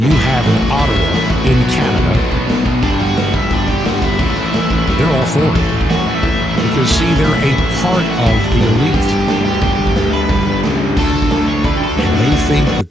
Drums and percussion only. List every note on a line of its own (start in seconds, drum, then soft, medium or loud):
0.11 kick loud
0.11 crash loud
0.11 crash medium
0.29 crash medium
0.45 snare loud
0.45 crash medium
0.62 kick medium
0.62 crash medium
0.79 kick loud
0.79 crash medium
0.96 kick medium
0.96 crash medium
1.13 snare loud
1.13 crash medium
1.30 kick medium
1.30 crash medium
1.46 kick loud
1.46 crash medium
1.64 crash medium
1.81 snare loud
1.81 crash medium
1.98 kick medium
1.98 crash medium
2.15 kick loud
2.15 crash medium
2.32 kick medium
2.32 crash medium
2.49 snare loud
2.49 crash medium
2.66 kick loud
2.66 crash medium
2.83 kick loud
2.83 crash medium
3.00 crash medium
3.17 snare loud
3.17 crash medium
3.34 kick medium
3.34 crash medium
3.51 kick loud
3.51 crash medium
3.68 kick medium
3.68 crash medium
3.85 snare loud
3.85 crash loud
4.02 kick medium
4.02 crash medium
4.19 kick loud
4.19 crash medium
4.37 crash medium
4.53 snare loud
4.53 crash medium
4.70 kick medium
4.70 crash medium
4.88 kick loud
4.88 snare medium
5.05 high tom medium
5.22 mid tom loud
5.39 floor tom medium
5.55 kick loud
5.55 crash loud
5.81 kick medium
5.90 snare loud
5.90 open hi-hat medium
6.23 kick loud
6.23 open hi-hat medium
6.57 snare loud
6.57 open hi-hat medium
6.91 kick loud
6.91 open hi-hat medium
7.16 kick medium
7.24 snare loud
7.24 open hi-hat medium
7.58 kick loud
7.58 open hi-hat medium
7.92 snare loud
7.92 open hi-hat medium
8.26 kick loud
8.26 open hi-hat medium
8.52 kick medium
8.60 snare loud
8.60 open hi-hat medium
8.94 kick loud
8.94 open hi-hat medium
9.28 snare loud
9.28 open hi-hat medium
9.62 kick loud
9.62 open hi-hat medium
9.87 kick medium
9.95 snare loud
9.95 open hi-hat medium
10.29 kick loud
10.29 open hi-hat medium
10.63 snare loud
10.63 open hi-hat medium
10.97 kick loud
10.97 crash loud
11.22 kick medium
11.30 snare loud
11.30 open hi-hat medium
11.64 kick loud
11.64 open hi-hat medium
11.98 snare loud
11.98 open hi-hat medium
12.32 kick loud
12.32 open hi-hat medium
12.57 kick medium
12.66 snare loud
12.66 open hi-hat medium